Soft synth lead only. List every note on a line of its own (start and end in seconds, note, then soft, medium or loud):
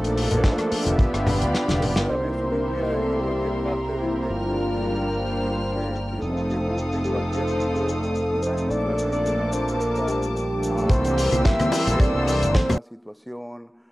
2.09 2.53 C5 loud
2.52 2.92 A#4 loud
2.92 3.21 A4 medium
3.20 4.02 G4 loud
4.02 4.15 E4 medium
4.30 5.36 F4 medium
7.05 7.17 G4 medium
7.33 8.44 A4 loud
8.43 8.72 C5 loud
8.70 9.12 D5 loud
9.12 9.54 D5 loud
9.53 9.82 C5 medium
9.80 10.09 A#4 loud
10.08 10.35 G4 medium
10.35 10.92 G4 loud
10.90 11.45 C5 loud
11.45 11.93 E5 loud
11.93 12.02 E5 medium
12.00 12.57 D5 loud
12.55 12.78 C5 loud